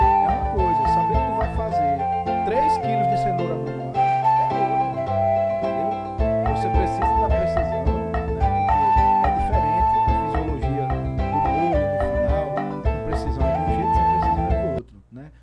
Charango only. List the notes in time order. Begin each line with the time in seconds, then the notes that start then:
0.01 G4 B4 D5 G5 B5
0.30 B4 D5 G5 B5
0.45 B4 D5 B5
0.58 E4 A4 C5 E5 A5
0.86 E4 A4 E5 A5
1.00 E4 A4 A5
1.14 E4 A4 C5 E5 A5
1.42 E4 A4 E5 A5
1.56 E4 A4 A5
1.71 A4 C5 F5
1.99 A4 C5 F5
2.12 C5 F5
2.26 A4 C5 F5
2.55 A4 C5 F5
2.68 C5 F5
2.82 A4 C5 F5
3.11 A4 C5 F5
3.24 C5 F5
3.38 A4 C5 F5
3.66 A4 C5 F5
3.80 C5 F5
3.94 E4 G4 C5 E5 G5
4.22 E4 C5 E5 G5
4.36 E4 C5 G5
4.50 E4 G4 C5 E5 G5
4.79 E4 C5 E5 G5
4.93 E4 C5 G5
5.06 E4 G4 C5 E5 G5
5.35 E4 C5 E5 G5
5.49 E4 C5 G5
5.63 E4 G4 C5 E5 G5
5.91 E4 C5 E5 G5
6.05 E4 C5 G5
6.19 E4 A4 C5 E5 A5
6.46 E4 A4 E5 A5
6.61 E4 A4 A5
6.74 E4 A4 C5 E5 A5
7.02 E4 A4 E5 A5
7.16 E4 A4 A5
7.30 E4 A4 C5 E5 A5
7.57 E4 A4 E5 A5
7.72 E4 A4 A5
7.86 E4 A4 C5 E5 A5
8.14 E4 A4 E5 A5
8.28 E4 A4 A5
8.42 G4 B4 D5 G5 B5
8.70 B4 D5 G5 B5
8.83 B4 D5 B5
8.97 G4 B4 D5 G5 B5
9.24 B4 D5 G5 B5
9.39 B4 D5 B5
9.53 E4 A4 C5 E5 A5
9.80 E4 A4 E5 A5
9.94 E4 A4 A5
10.08 E4 A4 C5 E5 A5
10.35 E4 A4 E5 A5
10.48 E4 A4 A5
10.62 E4 G4 C5 E5 G5
10.90 E4 C5 E5 G5
11.04 E4 C5 G5
11.19 E4 G4 C5 E5 G5
11.46 E4 C5 E5 G5
11.60 E4 C5 G5
11.74 G4 B4 D5 G5 B5
12.02 B4 D5 G5 B5
12.15 B4 D5 B5
12.29 G4 B4 D5 G5 B5
12.57 B4 D5 G5 B5
12.70 B4 D5 B5
12.85 E4 A4 C5 E5 A5
13.12 E4 A4 E5 A5
13.27 E4 A4 A5
13.40 E4 A4 C5 E5 A5
13.68 E4 A4 E5 A5
13.82 E4 A4 A5
13.96 E4 A4 C5 E5 A5
14.23 E4 A4 E5 A5
14.36 E4 A4 A5
14.50 E4 A4 C5 E5 A5